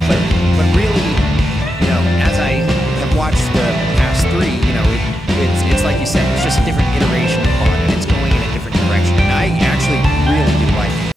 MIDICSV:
0, 0, Header, 1, 8, 480
1, 0, Start_track
1, 0, Key_signature, 0, "minor"
1, 0, Tempo, 432277
1, 1548, Time_signature, 4, 2, 24, 8
1, 12347, End_track
2, 0, Start_track
2, 0, Title_t, "Electric slide guitar"
2, 0, Program_c, 0, 29
2, 1797, Note_on_c, 0, 76, 83
2, 2259, Note_off_c, 0, 76, 0
2, 2292, Note_on_c, 0, 74, 77
2, 2513, Note_off_c, 0, 74, 0
2, 2517, Note_on_c, 0, 72, 84
2, 2746, Note_off_c, 0, 72, 0
2, 2763, Note_on_c, 0, 72, 90
2, 3689, Note_off_c, 0, 72, 0
2, 3982, Note_on_c, 0, 76, 91
2, 4200, Note_off_c, 0, 76, 0
2, 4223, Note_on_c, 0, 74, 79
2, 4440, Note_off_c, 0, 74, 0
2, 4454, Note_on_c, 0, 76, 86
2, 4676, Note_off_c, 0, 76, 0
2, 4711, Note_on_c, 0, 69, 92
2, 4925, Note_off_c, 0, 69, 0
2, 6363, Note_on_c, 0, 72, 99
2, 6589, Note_on_c, 0, 74, 84
2, 6590, Note_off_c, 0, 72, 0
2, 6823, Note_off_c, 0, 74, 0
2, 6844, Note_on_c, 0, 76, 92
2, 7070, Note_off_c, 0, 76, 0
2, 7086, Note_on_c, 0, 79, 90
2, 7777, Note_off_c, 0, 79, 0
2, 7778, Note_on_c, 0, 76, 83
2, 8017, Note_off_c, 0, 76, 0
2, 8033, Note_on_c, 0, 72, 89
2, 8264, Note_off_c, 0, 72, 0
2, 8275, Note_on_c, 0, 74, 92
2, 8495, Note_on_c, 0, 69, 85
2, 8505, Note_off_c, 0, 74, 0
2, 9898, Note_off_c, 0, 69, 0
2, 10206, Note_on_c, 0, 79, 100
2, 10663, Note_off_c, 0, 79, 0
2, 10680, Note_on_c, 0, 76, 95
2, 10907, Note_off_c, 0, 76, 0
2, 10912, Note_on_c, 0, 79, 89
2, 11143, Note_off_c, 0, 79, 0
2, 11158, Note_on_c, 0, 81, 98
2, 11386, Note_off_c, 0, 81, 0
2, 11399, Note_on_c, 0, 81, 97
2, 11859, Note_off_c, 0, 81, 0
2, 12347, End_track
3, 0, Start_track
3, 0, Title_t, "Overdriven electric guitar"
3, 0, Program_c, 1, 29
3, 86, Note_on_c, 1, 45, 93
3, 90, Note_on_c, 1, 52, 98
3, 94, Note_on_c, 1, 57, 110
3, 330, Note_off_c, 1, 45, 0
3, 331, Note_off_c, 1, 52, 0
3, 333, Note_off_c, 1, 57, 0
3, 338, Note_on_c, 1, 53, 86
3, 342, Note_on_c, 1, 60, 88
3, 356, Note_on_c, 1, 65, 94
3, 811, Note_off_c, 1, 53, 0
3, 815, Note_on_c, 1, 45, 84
3, 816, Note_off_c, 1, 60, 0
3, 821, Note_on_c, 1, 52, 87
3, 823, Note_off_c, 1, 65, 0
3, 827, Note_on_c, 1, 57, 94
3, 1286, Note_off_c, 1, 57, 0
3, 1292, Note_off_c, 1, 45, 0
3, 1295, Note_off_c, 1, 52, 0
3, 1297, Note_on_c, 1, 50, 89
3, 1300, Note_on_c, 1, 57, 90
3, 1307, Note_on_c, 1, 62, 89
3, 1527, Note_off_c, 1, 50, 0
3, 1529, Note_off_c, 1, 57, 0
3, 1532, Note_on_c, 1, 45, 92
3, 1536, Note_on_c, 1, 52, 89
3, 1538, Note_off_c, 1, 62, 0
3, 1542, Note_on_c, 1, 57, 101
3, 1766, Note_off_c, 1, 45, 0
3, 1775, Note_off_c, 1, 52, 0
3, 1778, Note_off_c, 1, 57, 0
3, 2012, Note_on_c, 1, 53, 99
3, 2014, Note_on_c, 1, 60, 96
3, 2021, Note_on_c, 1, 65, 100
3, 2494, Note_off_c, 1, 53, 0
3, 2495, Note_off_c, 1, 60, 0
3, 2498, Note_off_c, 1, 65, 0
3, 2499, Note_on_c, 1, 55, 89
3, 2503, Note_on_c, 1, 62, 91
3, 2509, Note_on_c, 1, 67, 91
3, 2737, Note_off_c, 1, 55, 0
3, 2739, Note_off_c, 1, 62, 0
3, 2742, Note_off_c, 1, 67, 0
3, 2749, Note_on_c, 1, 45, 61
3, 2750, Note_on_c, 1, 52, 74
3, 2941, Note_off_c, 1, 45, 0
3, 2942, Note_off_c, 1, 52, 0
3, 2969, Note_on_c, 1, 48, 83
3, 2977, Note_on_c, 1, 55, 104
3, 2985, Note_on_c, 1, 60, 100
3, 3453, Note_off_c, 1, 48, 0
3, 3457, Note_off_c, 1, 55, 0
3, 3461, Note_off_c, 1, 60, 0
3, 3462, Note_on_c, 1, 45, 60
3, 3467, Note_on_c, 1, 52, 70
3, 3658, Note_off_c, 1, 45, 0
3, 3661, Note_off_c, 1, 52, 0
3, 3700, Note_on_c, 1, 47, 83
3, 3703, Note_on_c, 1, 54, 88
3, 3705, Note_on_c, 1, 59, 88
3, 3918, Note_off_c, 1, 47, 0
3, 3923, Note_on_c, 1, 45, 102
3, 3926, Note_off_c, 1, 54, 0
3, 3930, Note_off_c, 1, 59, 0
3, 3930, Note_on_c, 1, 52, 101
3, 3935, Note_on_c, 1, 57, 98
3, 4410, Note_off_c, 1, 45, 0
3, 4413, Note_off_c, 1, 52, 0
3, 4416, Note_off_c, 1, 57, 0
3, 4417, Note_on_c, 1, 48, 89
3, 4418, Note_on_c, 1, 55, 93
3, 4422, Note_on_c, 1, 60, 97
3, 4652, Note_off_c, 1, 48, 0
3, 4656, Note_on_c, 1, 52, 84
3, 4657, Note_off_c, 1, 55, 0
3, 4660, Note_off_c, 1, 60, 0
3, 4663, Note_on_c, 1, 59, 95
3, 4666, Note_on_c, 1, 64, 95
3, 4897, Note_off_c, 1, 52, 0
3, 4900, Note_off_c, 1, 59, 0
3, 4901, Note_off_c, 1, 64, 0
3, 5145, Note_on_c, 1, 45, 85
3, 5148, Note_on_c, 1, 52, 87
3, 5149, Note_on_c, 1, 57, 101
3, 5372, Note_off_c, 1, 45, 0
3, 5379, Note_off_c, 1, 52, 0
3, 5383, Note_off_c, 1, 57, 0
3, 5385, Note_on_c, 1, 45, 88
3, 5393, Note_on_c, 1, 52, 94
3, 5395, Note_on_c, 1, 57, 103
3, 5618, Note_off_c, 1, 45, 0
3, 5625, Note_off_c, 1, 52, 0
3, 5626, Note_off_c, 1, 57, 0
3, 5865, Note_on_c, 1, 53, 105
3, 5868, Note_on_c, 1, 60, 98
3, 5872, Note_on_c, 1, 65, 96
3, 6330, Note_off_c, 1, 60, 0
3, 6334, Note_off_c, 1, 65, 0
3, 6334, Note_on_c, 1, 55, 78
3, 6339, Note_on_c, 1, 62, 84
3, 6341, Note_off_c, 1, 53, 0
3, 6348, Note_on_c, 1, 67, 95
3, 6575, Note_off_c, 1, 55, 0
3, 6578, Note_off_c, 1, 62, 0
3, 6582, Note_off_c, 1, 67, 0
3, 6583, Note_on_c, 1, 52, 70
3, 6587, Note_on_c, 1, 45, 62
3, 6779, Note_off_c, 1, 52, 0
3, 6781, Note_off_c, 1, 45, 0
3, 6814, Note_on_c, 1, 48, 86
3, 6825, Note_on_c, 1, 60, 99
3, 6826, Note_on_c, 1, 55, 90
3, 7290, Note_off_c, 1, 48, 0
3, 7294, Note_on_c, 1, 45, 60
3, 7296, Note_off_c, 1, 55, 0
3, 7301, Note_off_c, 1, 60, 0
3, 7301, Note_on_c, 1, 52, 61
3, 7495, Note_off_c, 1, 45, 0
3, 7498, Note_off_c, 1, 52, 0
3, 7535, Note_on_c, 1, 47, 89
3, 7546, Note_on_c, 1, 54, 85
3, 7550, Note_on_c, 1, 59, 91
3, 7765, Note_off_c, 1, 47, 0
3, 7769, Note_on_c, 1, 45, 82
3, 7770, Note_off_c, 1, 54, 0
3, 7775, Note_on_c, 1, 52, 95
3, 7780, Note_off_c, 1, 59, 0
3, 7784, Note_on_c, 1, 57, 102
3, 8235, Note_off_c, 1, 45, 0
3, 8240, Note_on_c, 1, 48, 80
3, 8245, Note_off_c, 1, 57, 0
3, 8246, Note_off_c, 1, 52, 0
3, 8249, Note_on_c, 1, 60, 91
3, 8250, Note_on_c, 1, 55, 88
3, 8486, Note_off_c, 1, 55, 0
3, 8487, Note_off_c, 1, 48, 0
3, 8491, Note_on_c, 1, 59, 87
3, 8492, Note_off_c, 1, 60, 0
3, 8492, Note_on_c, 1, 52, 83
3, 8504, Note_on_c, 1, 64, 99
3, 8727, Note_off_c, 1, 52, 0
3, 8733, Note_off_c, 1, 59, 0
3, 8740, Note_off_c, 1, 64, 0
3, 8977, Note_on_c, 1, 45, 85
3, 8982, Note_on_c, 1, 52, 90
3, 8984, Note_on_c, 1, 57, 93
3, 9213, Note_off_c, 1, 45, 0
3, 9219, Note_off_c, 1, 52, 0
3, 9219, Note_off_c, 1, 57, 0
3, 9226, Note_on_c, 1, 45, 90
3, 9231, Note_on_c, 1, 52, 97
3, 9234, Note_on_c, 1, 57, 97
3, 9453, Note_off_c, 1, 45, 0
3, 9463, Note_off_c, 1, 52, 0
3, 9464, Note_off_c, 1, 57, 0
3, 9701, Note_on_c, 1, 53, 88
3, 9716, Note_on_c, 1, 60, 96
3, 9716, Note_on_c, 1, 65, 106
3, 10173, Note_off_c, 1, 60, 0
3, 10178, Note_off_c, 1, 53, 0
3, 10178, Note_on_c, 1, 55, 82
3, 10183, Note_off_c, 1, 65, 0
3, 10188, Note_on_c, 1, 62, 93
3, 10188, Note_on_c, 1, 67, 84
3, 10416, Note_off_c, 1, 55, 0
3, 10421, Note_off_c, 1, 62, 0
3, 10421, Note_off_c, 1, 67, 0
3, 10429, Note_on_c, 1, 45, 58
3, 10433, Note_on_c, 1, 52, 68
3, 10621, Note_off_c, 1, 45, 0
3, 10623, Note_off_c, 1, 52, 0
3, 10663, Note_on_c, 1, 48, 87
3, 10670, Note_on_c, 1, 55, 91
3, 10674, Note_on_c, 1, 60, 100
3, 11139, Note_off_c, 1, 48, 0
3, 11142, Note_off_c, 1, 55, 0
3, 11144, Note_off_c, 1, 60, 0
3, 11151, Note_on_c, 1, 50, 95
3, 11158, Note_on_c, 1, 62, 101
3, 11160, Note_on_c, 1, 57, 105
3, 11863, Note_off_c, 1, 50, 0
3, 11866, Note_off_c, 1, 62, 0
3, 11867, Note_off_c, 1, 57, 0
3, 11871, Note_on_c, 1, 45, 80
3, 11872, Note_on_c, 1, 52, 93
3, 11882, Note_on_c, 1, 57, 98
3, 12347, Note_off_c, 1, 45, 0
3, 12347, Note_off_c, 1, 52, 0
3, 12347, Note_off_c, 1, 57, 0
3, 12347, End_track
4, 0, Start_track
4, 0, Title_t, "Fingered electric bass"
4, 0, Program_c, 2, 33
4, 107, Note_on_c, 2, 33, 95
4, 330, Note_off_c, 2, 33, 0
4, 353, Note_on_c, 2, 41, 87
4, 797, Note_off_c, 2, 41, 0
4, 828, Note_on_c, 2, 33, 91
4, 1275, Note_off_c, 2, 33, 0
4, 1306, Note_on_c, 2, 38, 93
4, 1530, Note_off_c, 2, 38, 0
4, 1548, Note_on_c, 2, 33, 84
4, 1772, Note_off_c, 2, 33, 0
4, 2008, Note_on_c, 2, 41, 86
4, 2465, Note_off_c, 2, 41, 0
4, 2507, Note_on_c, 2, 43, 92
4, 2724, Note_off_c, 2, 43, 0
4, 2730, Note_on_c, 2, 33, 75
4, 2963, Note_off_c, 2, 33, 0
4, 2973, Note_on_c, 2, 36, 96
4, 3428, Note_off_c, 2, 36, 0
4, 3463, Note_on_c, 2, 33, 68
4, 3690, Note_off_c, 2, 33, 0
4, 3708, Note_on_c, 2, 35, 85
4, 3926, Note_off_c, 2, 35, 0
4, 3932, Note_on_c, 2, 33, 92
4, 4388, Note_off_c, 2, 33, 0
4, 4428, Note_on_c, 2, 36, 91
4, 4653, Note_off_c, 2, 36, 0
4, 4663, Note_on_c, 2, 40, 85
4, 4890, Note_off_c, 2, 40, 0
4, 5143, Note_on_c, 2, 33, 91
4, 5370, Note_off_c, 2, 33, 0
4, 5385, Note_on_c, 2, 33, 88
4, 5611, Note_off_c, 2, 33, 0
4, 5864, Note_on_c, 2, 41, 98
4, 6314, Note_off_c, 2, 41, 0
4, 6347, Note_on_c, 2, 43, 94
4, 6572, Note_off_c, 2, 43, 0
4, 6582, Note_on_c, 2, 33, 77
4, 6809, Note_off_c, 2, 33, 0
4, 6833, Note_on_c, 2, 36, 87
4, 7278, Note_off_c, 2, 36, 0
4, 7313, Note_on_c, 2, 33, 74
4, 7535, Note_off_c, 2, 33, 0
4, 7540, Note_on_c, 2, 35, 89
4, 7768, Note_off_c, 2, 35, 0
4, 7790, Note_on_c, 2, 33, 91
4, 8237, Note_off_c, 2, 33, 0
4, 8270, Note_on_c, 2, 36, 87
4, 8493, Note_off_c, 2, 36, 0
4, 8517, Note_on_c, 2, 40, 93
4, 8737, Note_off_c, 2, 40, 0
4, 8992, Note_on_c, 2, 33, 93
4, 9214, Note_off_c, 2, 33, 0
4, 9236, Note_on_c, 2, 33, 86
4, 9456, Note_off_c, 2, 33, 0
4, 9723, Note_on_c, 2, 41, 90
4, 10163, Note_off_c, 2, 41, 0
4, 10202, Note_on_c, 2, 43, 94
4, 10419, Note_off_c, 2, 43, 0
4, 10447, Note_on_c, 2, 33, 75
4, 10662, Note_off_c, 2, 33, 0
4, 10668, Note_on_c, 2, 36, 95
4, 11115, Note_off_c, 2, 36, 0
4, 11160, Note_on_c, 2, 38, 85
4, 11830, Note_off_c, 2, 38, 0
4, 11869, Note_on_c, 2, 33, 100
4, 12347, Note_off_c, 2, 33, 0
4, 12347, End_track
5, 0, Start_track
5, 0, Title_t, "Muted distorted electric guitar strokes"
5, 1780, Note_on_c, 9, 29, 55
5, 1891, Note_off_c, 9, 29, 0
5, 4903, Note_on_c, 9, 29, 58
5, 5014, Note_off_c, 9, 29, 0
5, 5624, Note_on_c, 9, 29, 57
5, 5735, Note_off_c, 9, 29, 0
5, 8746, Note_on_c, 9, 29, 56
5, 8857, Note_off_c, 9, 29, 0
5, 9465, Note_on_c, 9, 29, 57
5, 9576, Note_off_c, 9, 29, 0
5, 12347, End_track
6, 0, Start_track
6, 0, Title_t, "Muted fingered electric bass strokes"
6, 1777, Note_on_c, 9, 29, 41
6, 1888, Note_off_c, 9, 29, 0
6, 4901, Note_on_c, 9, 29, 40
6, 5012, Note_off_c, 9, 29, 0
6, 5619, Note_on_c, 9, 29, 39
6, 5730, Note_off_c, 9, 29, 0
6, 8776, Note_on_c, 9, 29, 38
6, 8887, Note_off_c, 9, 29, 0
6, 9506, Note_on_c, 9, 29, 38
6, 9617, Note_off_c, 9, 29, 0
6, 12347, End_track
7, 0, Start_track
7, 0, Title_t, "Muted overdriven electric guitar strokes"
7, 1779, Note_on_c, 9, 29, 52
7, 1890, Note_off_c, 9, 29, 0
7, 4910, Note_on_c, 9, 29, 60
7, 5021, Note_off_c, 9, 29, 0
7, 5631, Note_on_c, 9, 29, 59
7, 5742, Note_off_c, 9, 29, 0
7, 8732, Note_on_c, 9, 29, 60
7, 8843, Note_off_c, 9, 29, 0
7, 9467, Note_on_c, 9, 29, 54
7, 9578, Note_off_c, 9, 29, 0
7, 12347, End_track
8, 0, Start_track
8, 0, Title_t, "Drums"
8, 113, Note_on_c, 9, 46, 61
8, 118, Note_on_c, 9, 38, 109
8, 224, Note_off_c, 9, 46, 0
8, 229, Note_off_c, 9, 38, 0
8, 345, Note_on_c, 9, 36, 104
8, 456, Note_off_c, 9, 36, 0
8, 591, Note_on_c, 9, 46, 61
8, 702, Note_off_c, 9, 46, 0
8, 825, Note_on_c, 9, 36, 104
8, 936, Note_off_c, 9, 36, 0
8, 1064, Note_on_c, 9, 46, 61
8, 1068, Note_on_c, 9, 38, 105
8, 1175, Note_off_c, 9, 46, 0
8, 1179, Note_off_c, 9, 38, 0
8, 1304, Note_on_c, 9, 36, 94
8, 1313, Note_on_c, 9, 38, 31
8, 1415, Note_off_c, 9, 36, 0
8, 1424, Note_off_c, 9, 38, 0
8, 1539, Note_on_c, 9, 46, 53
8, 1542, Note_on_c, 9, 36, 101
8, 1650, Note_off_c, 9, 46, 0
8, 1653, Note_off_c, 9, 36, 0
8, 2019, Note_on_c, 9, 46, 51
8, 2024, Note_on_c, 9, 38, 96
8, 2130, Note_off_c, 9, 46, 0
8, 2135, Note_off_c, 9, 38, 0
8, 2500, Note_on_c, 9, 46, 57
8, 2504, Note_on_c, 9, 36, 103
8, 2611, Note_off_c, 9, 46, 0
8, 2615, Note_off_c, 9, 36, 0
8, 2984, Note_on_c, 9, 46, 51
8, 2989, Note_on_c, 9, 38, 113
8, 3095, Note_off_c, 9, 46, 0
8, 3100, Note_off_c, 9, 38, 0
8, 3460, Note_on_c, 9, 46, 58
8, 3461, Note_on_c, 9, 36, 82
8, 3571, Note_off_c, 9, 46, 0
8, 3572, Note_off_c, 9, 36, 0
8, 3700, Note_on_c, 9, 36, 97
8, 3811, Note_off_c, 9, 36, 0
8, 3931, Note_on_c, 9, 46, 60
8, 3935, Note_on_c, 9, 38, 107
8, 4042, Note_off_c, 9, 46, 0
8, 4047, Note_off_c, 9, 38, 0
8, 4307, Note_on_c, 9, 38, 30
8, 4417, Note_on_c, 9, 46, 59
8, 4418, Note_off_c, 9, 38, 0
8, 4418, Note_on_c, 9, 36, 115
8, 4528, Note_off_c, 9, 46, 0
8, 4529, Note_off_c, 9, 36, 0
8, 4657, Note_on_c, 9, 36, 97
8, 4768, Note_off_c, 9, 36, 0
8, 4894, Note_on_c, 9, 46, 54
8, 4899, Note_on_c, 9, 38, 109
8, 5005, Note_off_c, 9, 46, 0
8, 5010, Note_off_c, 9, 38, 0
8, 5137, Note_on_c, 9, 36, 101
8, 5248, Note_off_c, 9, 36, 0
8, 5376, Note_on_c, 9, 46, 52
8, 5382, Note_on_c, 9, 36, 98
8, 5487, Note_off_c, 9, 46, 0
8, 5493, Note_off_c, 9, 36, 0
8, 5872, Note_on_c, 9, 46, 53
8, 5877, Note_on_c, 9, 38, 102
8, 5983, Note_off_c, 9, 46, 0
8, 5988, Note_off_c, 9, 38, 0
8, 6233, Note_on_c, 9, 38, 31
8, 6344, Note_off_c, 9, 38, 0
8, 6344, Note_on_c, 9, 46, 56
8, 6345, Note_on_c, 9, 36, 101
8, 6455, Note_off_c, 9, 46, 0
8, 6457, Note_off_c, 9, 36, 0
8, 6822, Note_on_c, 9, 46, 57
8, 6826, Note_on_c, 9, 38, 115
8, 6933, Note_off_c, 9, 46, 0
8, 6937, Note_off_c, 9, 38, 0
8, 7300, Note_on_c, 9, 46, 55
8, 7305, Note_on_c, 9, 36, 81
8, 7411, Note_off_c, 9, 46, 0
8, 7416, Note_off_c, 9, 36, 0
8, 7543, Note_on_c, 9, 36, 98
8, 7654, Note_off_c, 9, 36, 0
8, 7775, Note_on_c, 9, 46, 55
8, 7779, Note_on_c, 9, 38, 107
8, 7886, Note_off_c, 9, 46, 0
8, 7890, Note_off_c, 9, 38, 0
8, 8267, Note_on_c, 9, 36, 110
8, 8268, Note_on_c, 9, 46, 61
8, 8378, Note_off_c, 9, 36, 0
8, 8379, Note_off_c, 9, 46, 0
8, 8508, Note_on_c, 9, 36, 104
8, 8619, Note_off_c, 9, 36, 0
8, 8752, Note_on_c, 9, 46, 57
8, 8756, Note_on_c, 9, 38, 109
8, 8863, Note_off_c, 9, 46, 0
8, 8867, Note_off_c, 9, 38, 0
8, 8991, Note_on_c, 9, 36, 98
8, 9102, Note_off_c, 9, 36, 0
8, 9231, Note_on_c, 9, 36, 101
8, 9233, Note_on_c, 9, 46, 53
8, 9342, Note_off_c, 9, 36, 0
8, 9344, Note_off_c, 9, 46, 0
8, 9708, Note_on_c, 9, 46, 52
8, 9712, Note_on_c, 9, 38, 105
8, 9819, Note_off_c, 9, 46, 0
8, 9823, Note_off_c, 9, 38, 0
8, 10197, Note_on_c, 9, 36, 112
8, 10200, Note_on_c, 9, 46, 56
8, 10308, Note_off_c, 9, 36, 0
8, 10311, Note_off_c, 9, 46, 0
8, 10324, Note_on_c, 9, 38, 30
8, 10435, Note_off_c, 9, 38, 0
8, 10666, Note_on_c, 9, 46, 55
8, 10670, Note_on_c, 9, 38, 107
8, 10777, Note_off_c, 9, 46, 0
8, 10781, Note_off_c, 9, 38, 0
8, 11151, Note_on_c, 9, 46, 50
8, 11152, Note_on_c, 9, 36, 97
8, 11262, Note_off_c, 9, 46, 0
8, 11263, Note_off_c, 9, 36, 0
8, 11622, Note_on_c, 9, 46, 56
8, 11627, Note_on_c, 9, 38, 100
8, 11733, Note_off_c, 9, 46, 0
8, 11738, Note_off_c, 9, 38, 0
8, 11868, Note_on_c, 9, 36, 104
8, 11979, Note_off_c, 9, 36, 0
8, 11981, Note_on_c, 9, 38, 34
8, 12092, Note_off_c, 9, 38, 0
8, 12099, Note_on_c, 9, 46, 58
8, 12210, Note_off_c, 9, 46, 0
8, 12217, Note_on_c, 9, 38, 31
8, 12328, Note_off_c, 9, 38, 0
8, 12347, End_track
0, 0, End_of_file